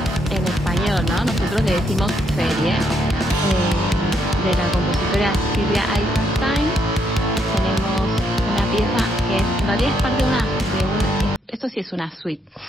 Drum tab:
CC |----------------|----------------|x---x---x---x---|x---x---x---x---|
HH |o-o-o-o-o-o-o-o-|o-o-o-o---------|----------------|----------------|
SD |----o-------o---|----o---o--oo--o|--------o-------|--------o-------|
T1 |----------------|---------o------|----------------|----------------|
BD |oooo-ooooooo-o-o|oo-o-oo-------o-|o-o-o-o-o-o-o-o-|o-o-o-o-o-o-o-o-|

CC |x---x---x---x---|x---x---x---x---|x---x---x---x---|
HH |----------------|----------------|----------------|
SD |--------o-------|--------o-------|--------o-------|
T1 |----------------|----------------|----------------|
BD |o-o-o-o-o-o-o-o-|o-o-o-o-o-o-o-o-|o-o-o-o-o-o-o-o-|